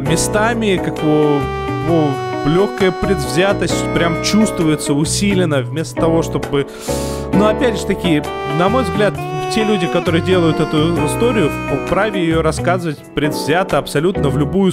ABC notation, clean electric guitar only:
X:1
M:4/4
L:1/16
Q:"Swing 16ths" 1/4=66
K:Bm
V:1 name="Clean electric guitar"
B, z2 ^D z D z =D z2 ^D B, z D z D | B, z2 ^D z D z =D z2 ^D z3 B, z | D z2 E z E z D z2 E B, z D z D | B, z2 ^D z D z B, z2 D z3 B, z |]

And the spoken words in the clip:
местами, как его легкая предвзятость прям чувствуется усиленно, вместо того, чтобы... Но опять же таки, на мой взгляд, те люди, которые делают эту историю, вправе ее рассказывать предвзято абсолютно в любую